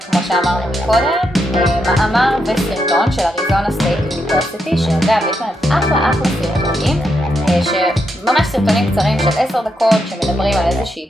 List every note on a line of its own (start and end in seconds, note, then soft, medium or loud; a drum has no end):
0.01 closed hi-hat soft
0.13 snare loud
0.13 closed hi-hat medium
0.32 0.44 F4 medium
0.32 0.44 G4 medium
0.32 0.44 A#4 medium
0.32 0.44 C5 medium
0.32 closed hi-hat soft
0.44 1.03 C2 loud
0.44 tambourine medium
0.74 closed hi-hat medium
0.93 1.17 F4 medium
0.93 1.17 G4 medium
0.93 1.17 A#4 medium
0.93 1.17 C5 medium
0.93 closed hi-hat medium
1.23 kick medium
1.35 1.64 C2 loud
1.35 snare loud
1.35 closed hi-hat medium
1.54 1.67 F4 loud
1.54 1.67 G4 medium
1.54 1.67 A#4 medium
1.54 1.67 C5 loud
1.54 snare medium
1.66 1.94 C2 loud
1.66 kick loud
1.66 tambourine medium
1.85 1.95 F4 medium
1.85 1.95 G4 medium
1.85 1.95 A#4 medium
1.85 1.95 C5 loud
1.85 closed hi-hat medium
1.97 2.56 E1 loud
1.97 kick loud
1.97 closed hi-hat medium
2.15 snare soft
2.15 snare medium
2.46 closed hi-hat soft
2.57 2.73 G#1 loud
2.57 snare loud
2.57 closed hi-hat medium
2.76 3.01 D4 medium
2.76 3.01 F#4 medium
2.76 3.01 G#4 medium
2.76 3.01 C#5 loud
2.76 closed hi-hat soft
2.88 tambourine medium
3.07 kick loud
3.19 closed hi-hat medium
3.38 3.51 D4 medium
3.38 3.50 F#4 medium
3.38 3.50 G#4 medium
3.38 3.50 C#5 medium
3.38 closed hi-hat medium
3.49 kick loud
3.49 snare medium
3.68 4.09 G#1 loud
3.80 snare loud
3.80 closed hi-hat medium
3.99 kick medium
4.11 4.39 E1 loud
4.11 tambourine medium
4.29 4.40 D4 loud
4.29 4.40 F#4 medium
4.29 4.40 G#4 medium
4.29 4.40 C#5 loud
4.29 closed hi-hat medium
4.41 closed hi-hat medium
4.60 snare medium
4.60 closed hi-hat soft
4.72 5.00 E2 loud
4.90 closed hi-hat soft
5.02 snare loud
5.02 closed hi-hat medium
5.21 5.34 E4 medium
5.21 5.34 G4 medium
5.21 5.34 A4 medium
5.21 5.34 D5 medium
5.21 closed hi-hat soft
5.33 tambourine medium
5.63 6.10 D2 loud
5.63 closed hi-hat medium
5.82 5.92 E4 medium
5.82 5.92 G4 medium
5.82 5.92 A4 medium
5.82 5.92 D5 medium
5.82 closed hi-hat medium
5.94 6.13 E4 medium
5.94 6.13 G4 medium
5.94 6.13 A4 medium
5.94 6.13 D5 medium
6.13 6.23 G1 loud
6.13 kick medium
6.13 closed hi-hat soft
6.24 6.71 A1 loud
6.24 snare loud
6.24 closed hi-hat medium
6.43 snare medium
6.43 closed hi-hat soft
6.55 6.75 E4 loud
6.55 6.75 G4 medium
6.55 6.75 A4 medium
6.55 6.75 D5 loud
6.55 kick loud
6.55 tambourine soft
6.65 tambourine soft
6.74 6.84 G1 loud
6.74 closed hi-hat medium
6.74 tambourine soft
6.80 tambourine medium
6.86 7.45 D2 loud
6.86 kick loud
6.86 closed hi-hat medium
7.05 snare soft
7.05 snare medium
7.36 closed hi-hat soft
7.47 7.63 F2 loud
7.47 snare loud
7.47 closed hi-hat medium
7.65 7.90 E4 medium
7.65 7.90 F4 medium
7.65 7.90 C5 medium
7.65 7.90 D5 loud
7.65 closed hi-hat soft
7.96 kick loud
7.96 tambourine medium
8.08 closed hi-hat medium
8.27 8.40 E4 medium
8.27 8.40 F4 medium
8.27 8.40 C5 medium
8.27 8.40 D5 medium
8.27 closed hi-hat medium
8.39 kick loud
8.39 snare medium
8.57 8.98 G2 loud
8.69 snare loud
8.69 closed hi-hat medium
8.88 kick medium
9.00 9.29 D2 loud
9.00 tambourine medium
9.19 9.29 E4 loud
9.19 9.29 F4 medium
9.19 9.30 C5 medium
9.19 9.29 D5 loud
9.19 closed hi-hat medium
9.31 closed hi-hat medium
9.50 snare medium
9.80 closed hi-hat soft
9.91 snare loud
9.91 closed hi-hat medium
10.10 closed hi-hat soft
10.22 10.82 C2 loud
10.22 tambourine medium
10.52 closed hi-hat medium
10.71 closed hi-hat medium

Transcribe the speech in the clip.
כמו שאמרנו מקודם, אה, מאמר וסרטון של Arizona State University, שאגב יש להם אחלה אחלה סרטונים, אה, שממש סרטונים קצרים של 10 דקות שמדברים על איזושהי